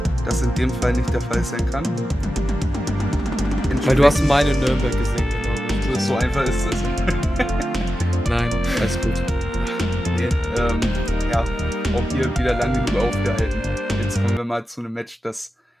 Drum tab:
CC |--------------------------------|--------------------------------|x-------------------------------|--------------------------------|
HH |x-x-x-x-x-x-x-x-x-x-x-x-x-x-x-x-|x-x-x-x-x-x-x-x-x-x-x-x-x-x-x-x-|x-x-x-x-x-x-x-x-x-x-x-x-x-x-x-x-|x-x-x-x-x-x-x-x-x-x-x-x-x-x-x-x-|
SD |--------------------------------|--------------------------------|--------o---------------o-------|--------o---------------o-------|
T2 |o---o---o---o---o---o---o---o---|o-o-o-o-o-o-o-o-oooooooooooooooo|--------------------------------|--------------------------------|
BD |o-------o-------o-------o-------|o-------o-------o-------o-------|o---------------o---------------|o---------------o---------------|

CC |--------------------------------|--------------------------------|--------------------------------|
HH |x-x-x-x-x-x-x-x-x-x-x-x-x-x-x-x-|x-x-x-x-x-x-x-x-x-x-x-x-x-x-x-x-|x-x-x-x-x-x-x-x-x-x-x-x-x-x-x-x-|
SD |--------o---------------o-------|--------o---------------o-------|--------o---------------o-------|
T2 |--------------------------------|--------------------------------|--------------------------------|
BD |o---------------o---------------|o---------------o---------------|o---------------o---------------|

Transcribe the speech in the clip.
das in dem Fall nicht der Fall sein kann. Weil du hast meine Nürnberg gesehen, genau richtig. So, ja. so einfach ist es. Nein, alles gut. Ach, nee, ähm, ja, auch hier wieder lang genug aufgehalten. Jetzt kommen wir mal zu einem Match, das,